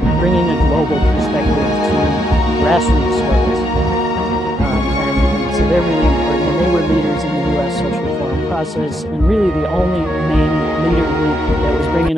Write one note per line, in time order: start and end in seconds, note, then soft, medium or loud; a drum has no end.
0.01 0.09 D#2 medium
0.01 0.84 D#3 medium
0.01 0.09 F#3 medium
0.01 0.83 A#3 medium
0.01 4.55 A#3 medium
0.01 4.55 D#4 medium
0.01 4.55 F#4 medium
0.01 4.56 F#4 medium
0.01 4.55 A#4 medium
0.01 0.84 A#5 medium
0.01 taiko medium
0.17 0.23 D#2 soft
0.17 0.23 F3 soft
0.32 0.37 D#2 medium
0.32 0.38 D#2 soft
0.32 0.37 F#3 soft
0.46 0.52 D#2 medium
0.46 0.52 D#3 soft
0.59 0.65 D#2 medium
0.59 0.66 D#2 medium
0.59 0.66 F#3 medium
0.59 taiko medium
0.74 0.80 D#2 medium
0.74 0.80 F3 soft
0.88 0.94 D#2 medium
0.88 0.95 D#2 soft
0.88 1.16 F#3 medium
0.88 0.94 F#3 soft
0.88 1.17 F#5 medium
1.02 1.09 D#2 medium
1.02 1.08 F#3 medium
1.02 taiko medium
1.15 1.22 D#2 soft
1.15 1.23 D#2 soft
1.15 1.21 F3 medium
1.15 2.31 G#3 medium
1.15 2.28 G#5 medium
1.31 1.37 D#2 medium
1.31 1.37 F#3 medium
1.45 1.51 D#2 medium
1.45 1.52 D#2 medium
1.45 1.51 F#3 medium
1.45 taiko medium
1.59 1.67 D#2 soft
1.59 1.65 F3 medium
1.89 1.95 D#2 medium
1.89 1.94 F#3 medium
2.02 2.08 D#2 soft
2.02 2.09 D#2 medium
2.02 2.08 F3 medium
2.17 2.23 D#2 soft
2.17 2.23 F#3 medium
2.30 2.37 D#2 medium
2.30 2.38 D#2 medium
2.30 2.36 F#3 medium
2.30 3.14 A#3 medium
2.30 3.16 A#5 medium
2.30 taiko medium
2.46 2.52 D#2 soft
2.46 2.52 F3 soft
2.60 2.65 D#2 medium
2.60 2.66 D#2 soft
2.60 2.66 F#3 soft
2.74 2.80 D#2 medium
2.74 2.81 D#3 soft
2.88 2.94 D#2 medium
2.88 2.95 F#3 medium
2.88 taiko medium
3.03 3.08 D#2 medium
3.03 3.09 F3 soft
3.15 3.22 D#2 medium
3.15 3.23 D#2 soft
3.15 3.23 F#3 medium
3.15 3.44 G#3 medium
3.15 3.45 G#5 medium
3.30 3.36 D#2 medium
3.30 3.36 F#3 medium
3.30 taiko medium
3.44 3.51 D#2 soft
3.44 3.52 D#2 soft
3.44 3.51 F3 medium
3.44 4.56 A#3 medium
3.48 4.61 A#5 loud
3.60 3.65 D#2 medium
3.60 3.65 F#3 medium
3.74 3.80 D#2 medium
3.74 3.81 D#2 medium
3.74 3.80 F#3 medium
3.74 taiko medium
3.87 3.93 D#2 soft
3.87 3.95 F3 medium
4.16 4.22 D#2 medium
4.16 4.22 F#3 medium
4.30 4.36 D#2 medium
4.30 4.38 D#2 medium
4.30 4.36 F3 medium
4.44 4.50 D#2 soft
4.44 4.50 F#3 medium
4.58 4.64 C#2 medium
4.58 4.65 C#2 medium
4.58 4.64 F3 medium
4.58 6.84 G#3 medium
4.58 5.43 C#4 medium
4.58 7.99 F4 medium
4.58 7.88 F4 medium
4.58 6.84 G#4 medium
4.58 8.04 C#5 medium
4.58 5.44 C#6 medium
4.58 taiko medium
4.72 4.79 C#2 medium
4.72 4.78 D#3 medium
4.86 4.94 C#2 soft
4.86 4.95 C#2 medium
4.86 4.92 F3 soft
5.00 5.08 C#2 medium
5.00 5.06 C#3 soft
5.15 5.22 C#2 medium
5.15 5.23 C#2 medium
5.15 5.21 F3 medium
5.15 taiko medium
5.28 5.37 C#2 soft
5.28 5.34 D#3 soft
5.44 5.51 C#2 soft
5.44 5.50 F3 medium
5.44 5.73 G#3 medium
5.50 5.76 G#5 medium
5.58 5.66 C#2 medium
5.58 5.64 F3 medium
5.58 taiko medium
5.73 5.80 C#2 soft
5.73 5.79 D#3 soft
5.73 6.44 A#3 medium
5.73 6.59 A#5 medium
5.88 5.94 C#2 soft
5.88 5.93 F3 soft
6.02 6.07 C#2 medium
6.02 6.08 C#2 medium
6.02 6.08 F3 medium
6.02 taiko medium
6.16 6.23 C#2 soft
6.16 6.22 D#3 soft
6.45 6.50 C#2 medium
6.45 6.51 F3 medium
6.59 6.65 C#2 soft
6.59 6.65 D#3 medium
6.59 6.88 G#3 medium
6.63 6.89 G#5 medium
6.73 6.80 C#2 soft
6.73 6.79 F3 soft
6.88 6.94 C#2 medium
6.88 6.95 C#2 medium
6.88 8.04 F3 medium
6.88 6.93 A#3 soft
6.88 8.52 A#3 medium
6.88 8.03 A#4 medium
6.88 8.03 F5 medium
7.03 7.09 C#2 soft
7.03 7.08 G#3 soft
7.16 7.22 C#2 soft
7.16 7.23 C#2 soft
7.16 7.22 A#3 soft
7.30 7.37 C#2 soft
7.30 7.36 F3 soft
7.44 7.51 C#2 medium
7.44 7.52 C#2 medium
7.44 7.50 A#3 medium
7.58 7.66 C#2 soft
7.58 7.64 G#3 soft
7.72 7.81 C#2 soft
7.72 7.82 C#2 soft
7.72 7.78 A#3 soft
7.88 7.95 C#2 medium
7.88 7.94 A#3 medium
8.03 8.11 D#2 soft
8.03 8.92 D#3 medium
8.03 8.09 G#3 soft
8.03 9.00 F#4 soft
8.03 8.54 F#4 soft
8.03 8.98 A#4 soft
8.03 8.90 D#5 medium
8.18 8.25 D#2 soft
8.18 8.24 A#3 soft
8.32 8.39 D#2 medium
8.32 8.38 A#3 soft
8.47 8.54 D#2 soft
8.47 8.53 G#3 soft
8.62 8.89 G#3 soft
8.76 8.82 D#2 medium
8.76 8.82 A#3 medium
8.91 8.97 D#2 soft
8.91 8.97 G#3 soft
8.91 9.18 A#3 soft
9.06 9.11 D#2 soft
9.06 9.12 A#3 soft
9.19 12.09 D#2 medium
9.19 12.09 D#3 soft
9.19 12.09 A#3 medium
9.19 12.09 F#4 medium
9.19 12.09 F#4 soft
9.19 12.09 A#4 soft
9.19 10.08 D#5 medium
9.19 taiko medium
9.77 taiko medium
10.06 10.36 C#5 medium
10.34 10.61 A#4 soft
10.34 10.91 D#5 medium
10.34 taiko medium
10.63 11.48 G#4 soft
10.91 11.47 A#4 medium
10.91 taiko medium
11.48 11.75 F#4 soft
11.48 12.07 A#4 medium
11.48 taiko medium
11.76 12.04 F#4 soft
12.05 12.09 G#4 soft
12.05 12.09 C#5 medium
12.05 taiko medium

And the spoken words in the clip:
bringing a global perspective to grassroots struggles. Um, and, and so they're really important. And they were leaders in the US Social Forum process and really the only main leader group that was bringing